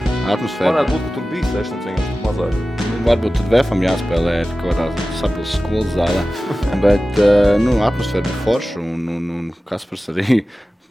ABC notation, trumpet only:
X:1
M:4/4
L:1/8
Q:1/4=110
K:Bmix
V:1 name="Trumpet"
B G2 F B2 A G | F3 E2 E G F | E3 D2 D B A | G2 d c B2 B z |]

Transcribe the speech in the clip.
Atmosfēra. Varētu būt, ka tur bija 600, vienkārši tur mazāk. Nu, varbūt tad Vēfam jāspēlē kaut kādā sabūs skolas zālē. bet uh, nu, atmosfēra bija forša un, un, un Kaspars arī